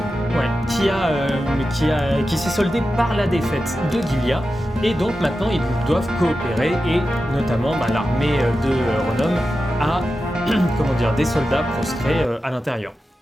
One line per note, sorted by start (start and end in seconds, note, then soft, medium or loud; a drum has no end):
0.00 0.28 G#2 medium
0.00 0.28 G#3 loud
0.13 0.59 A#1 loud
0.13 0.26 G#3 medium
0.13 0.26 G#4 medium
0.13 0.26 A#4 medium
0.13 high conga soft
0.29 0.60 A#2 medium
0.29 0.43 F3 medium
0.29 0.60 A#3 loud
0.29 0.43 F4 medium
0.29 0.43 F5 medium
0.29 high conga soft
0.47 0.74 G#3 medium
0.47 0.74 G#4 medium
0.47 0.74 A#4 medium
0.47 high conga soft
0.62 1.39 F1 medium
0.62 0.95 A#2 medium
0.62 0.95 A#3 loud
0.62 high conga medium
0.80 0.93 F3 loud
0.80 0.93 F4 medium
0.80 0.94 F5 loud
0.80 high conga soft
0.96 1.27 A#2 medium
0.96 1.10 F3 medium
0.96 1.26 A#3 loud
0.96 1.10 F4 medium
0.96 1.10 F5 medium
0.96 high conga soft
1.13 1.40 G#3 medium
1.13 1.40 G#4 medium
1.13 1.40 C5 medium
1.13 high conga soft
1.29 1.38 C3 medium
1.29 1.38 C4 medium
1.29 high conga loud
1.46 1.92 A#1 medium
1.46 1.53 A#2 medium
1.46 1.73 F3 medium
1.46 1.53 A#3 loud
1.46 1.73 F4 medium
1.46 1.73 F5 medium
1.62 1.71 G#2 medium
1.62 1.69 G#3 medium
1.62 high conga soft
1.79 2.10 A#2 medium
1.79 2.06 G#3 medium
1.79 2.09 A#3 loud
1.79 2.06 G#4 medium
1.79 2.07 A#4 medium
1.79 high conga soft
1.94 2.71 F1 loud
1.94 high conga soft
2.11 2.39 G#3 medium
2.11 2.39 G#4 medium
2.11 2.40 C5 medium
2.11 high conga medium
2.28 2.59 F3 medium
2.28 2.60 F4 medium
2.28 high conga soft
2.45 2.72 F3 medium
2.45 2.72 F4 medium
2.45 2.72 F5 medium
2.45 high conga soft
2.60 2.93 G#2 medium
2.60 2.92 G#3 medium
2.60 high conga loud
2.77 3.23 A#1 medium
2.77 2.91 G#3 medium
2.77 2.91 G#4 medium
2.77 2.92 A#4 medium
2.77 high conga soft
2.93 3.26 A#2 medium
2.93 3.07 F3 medium
2.93 3.26 A#3 loud
2.93 3.07 F4 medium
2.93 3.08 F5 medium
2.93 high conga soft
3.09 3.37 G#3 medium
3.09 3.37 G#4 medium
3.09 3.38 A#4 medium
3.09 high conga soft
3.26 4.03 F1 medium
3.26 3.58 A#2 medium
3.26 3.58 A#3 medium
3.26 high conga medium
3.43 3.57 F3 medium
3.43 3.57 F4 loud
3.43 3.57 F5 medium
3.43 high conga soft
3.60 3.92 C3 medium
3.60 3.74 F3 medium
3.60 3.92 C4 loud
3.60 3.74 F4 medium
3.60 3.74 F5 medium
3.60 high conga soft
3.77 4.04 G#3 medium
3.77 4.04 G#4 medium
3.77 4.04 C5 medium
3.77 high conga soft
3.92 4.27 G#2 medium
3.92 4.26 G#3 medium
3.92 high conga loud
4.09 4.55 A#1 loud
4.09 4.36 F3 medium
4.09 4.36 F4 medium
4.09 4.37 F5 medium
4.25 4.42 G2 medium
4.25 4.42 G3 medium
4.25 high conga soft
4.42 4.70 G#3 medium
4.42 4.70 G#4 medium
4.42 4.70 A#4 medium
4.42 high conga soft
4.59 5.36 F1 loud
4.59 high conga soft
4.76 5.02 G#3 medium
4.76 5.03 G#4 medium
4.76 5.03 C5 medium
4.76 high conga medium
4.92 5.23 F3 medium
4.92 5.23 F4 medium
4.92 high conga soft
5.08 5.35 F3 medium
5.08 5.35 F4 medium
5.08 5.36 F5 loud
5.08 high conga soft
5.24 5.56 G#2 medium
5.24 5.55 G#3 medium
5.24 high conga loud
5.41 5.87 A#1 medium
5.41 5.55 G#3 medium
5.41 5.56 G#4 medium
5.41 5.55 A#4 medium
5.41 high conga soft
5.58 5.89 A#2 medium
5.58 5.72 F3 medium
5.58 5.89 A#3 loud
5.58 5.72 F4 medium
5.58 5.72 F5 medium
5.58 high conga soft
5.75 6.02 G#3 medium
5.75 6.02 G#4 medium
5.75 6.02 A#4 medium
5.75 high conga soft
5.91 6.68 F1 medium
5.91 6.23 A#2 medium
5.91 6.22 A#3 medium
5.91 high conga medium
6.07 6.21 F3 loud
6.07 6.21 F4 loud
6.07 6.22 F5 loud
6.07 high conga soft
6.23 6.32 A#2 medium
6.23 6.37 F3 medium
6.23 6.30 A#3 loud
6.23 6.38 F4 medium
6.23 6.38 F5 medium
6.23 high conga soft
6.38 6.48 A#2 medium
6.38 6.67 G#3 medium
6.38 6.46 A#3 loud
6.38 6.67 G#4 medium
6.38 6.67 C5 medium
6.38 high conga soft
6.56 6.88 C3 medium
6.56 6.87 C4 loud
6.56 high conga medium
6.72 7.19 A#1 loud
6.72 7.00 F3 medium
6.72 7.00 F4 medium
6.72 7.00 F5 medium
6.89 7.07 G#2 medium
6.89 7.06 G#3 loud
6.89 high conga soft
7.06 7.37 A#2 medium
7.06 7.33 G#3 medium
7.06 7.37 A#3 loud
7.06 7.33 G#4 medium
7.06 7.33 A#4 medium
7.06 high conga soft
7.22 7.99 F1 medium
7.22 high conga soft
7.39 7.53 G#3 medium
7.39 7.53 G#4 medium
7.39 7.53 C5 medium
7.39 high conga medium
7.56 7.87 F3 loud
7.56 7.88 F4 medium
7.56 high conga soft
7.72 7.99 F3 loud
7.72 7.99 F4 loud
7.72 7.99 F5 loud
7.72 high conga soft
7.88 8.22 G#2 medium
7.88 8.22 G#3 loud
7.88 high conga loud
8.04 8.50 A#1 loud
8.04 8.18 G#3 medium
8.04 8.19 G#4 medium
8.04 8.19 A#4 medium
8.04 high conga soft
8.21 8.54 A#2 medium
8.21 8.35 F3 medium
8.21 8.54 A#3 loud
8.21 8.35 F4 medium
8.21 8.35 F5 medium
8.21 high conga soft
8.37 8.65 G#3 medium
8.37 8.66 G#4 medium
8.37 8.65 A#4 medium
8.37 high conga soft
8.53 9.30 F1 loud
8.53 8.71 A#2 medium
8.53 8.71 A#3 loud
8.53 high conga medium
8.71 9.21 C3 medium
8.71 8.85 F3 loud
8.71 9.22 C4 loud
8.71 8.84 F4 medium
8.71 8.85 F5 loud
8.71 high conga soft
8.87 9.01 F3 medium
8.87 9.01 F4 medium
8.87 9.01 F5 medium
8.87 high conga soft
9.03 9.31 G#3 medium
9.03 9.31 G#4 medium
9.03 9.31 C5 medium
9.03 high conga soft
9.19 9.52 G#2 medium
9.19 high conga medium
9.23 9.52 G#3 loud
9.35 9.82 A#1 loud
9.35 9.63 F3 medium
9.35 9.63 F4 medium
9.35 9.63 F5 medium
9.52 9.71 G2 medium
9.52 9.71 G3 loud
9.52 high conga soft
9.68 10.03 F3 loud
9.68 9.96 G#3 medium
9.68 10.03 F4 medium
9.68 9.96 G#4 medium
9.68 9.96 A#4 medium
9.68 high conga soft
9.85 10.62 F1 loud
9.85 high conga soft
10.01 10.29 G#3 medium
10.01 10.29 G#4 medium
10.01 10.30 C5 medium
10.01 high conga medium
10.18 10.50 F3 loud
10.18 10.50 F4 medium
10.18 high conga soft
10.35 10.62 F3 loud
10.35 10.62 F4 medium
10.35 10.62 F5 medium
10.35 high conga soft
10.51 10.85 G#2 medium
10.51 10.85 G#3 loud
10.51 high conga loud
10.68 11.14 A#1 medium
10.68 10.82 G#3 medium
10.68 10.82 G#4 medium
10.68 10.82 A#4 medium
10.68 high conga soft
10.84 11.16 A#2 medium
10.84 10.98 F3 medium
10.84 11.17 A#3 loud
10.84 10.98 F4 medium
10.84 10.98 F5 medium
10.84 high conga soft
11.01 11.29 G#3 medium
11.01 11.28 G#4 medium
11.01 11.29 A#4 medium
11.01 high conga soft
11.18 11.94 F1 medium
11.18 11.49 A#2 medium
11.18 11.49 A#3 loud
11.18 high conga medium
11.34 11.48 F3 loud
11.34 11.48 F4 loud
11.34 11.48 F5 loud
11.34 high conga soft
11.50 11.81 A#2 medium
11.50 11.64 F3 medium
11.50 11.82 A#3 loud
11.50 11.65 F4 medium
11.50 11.64 F5 medium
11.50 high conga soft
11.67 11.94 G#3 medium
11.67 11.94 G#4 medium
11.67 11.95 C5 medium
11.67 high conga soft
11.83 11.92 C3 medium
11.83 high conga loud
11.87 11.94 C4 loud
11.99 12.25 A#1 loud
11.99 12.25 G#2 medium
11.99 12.25 F3 medium
11.99 12.25 G#3 loud
11.99 12.25 F4 medium
11.99 12.25 F5 medium
12.16 high conga soft